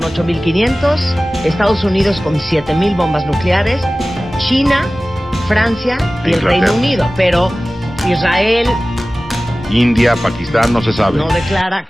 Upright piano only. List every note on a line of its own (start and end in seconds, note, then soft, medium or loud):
0.68 1.15 F5 medium
1.17 1.69 G5 medium
1.67 2.63 A5 medium
2.66 2.99 G5 medium
3.00 3.35 G5 medium
3.33 3.85 A5 medium
3.83 4.35 G5 medium
4.33 4.68 A5 medium
4.65 5.62 C6 medium
6.01 6.52 F5 medium
6.51 7.02 G5 medium
7.01 7.96 A5 medium
8.02 8.35 G5 medium
8.33 8.67 A5 medium
8.67 10.61 A#5 loud
11.30 11.61 A5 loud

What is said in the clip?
8.500, Estados Unidos con 7.000 bombas nucleares, China, Francia y el. Reino Unido. Pero Israel India, Pakistán, no se sabe. no declara,